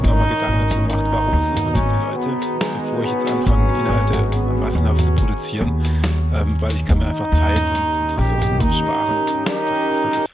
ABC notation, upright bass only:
X:1
M:4/4
L:1/8
Q:"Swing 16ths" 1/4=70
K:G#m
V:1 name="Upright bass" clef=bass
G,,, G,,,2 D,, G,,, z3 | G,,, G,,,2 D,, z D,,3 | D,, D,,2 A,,, D,, z3 |]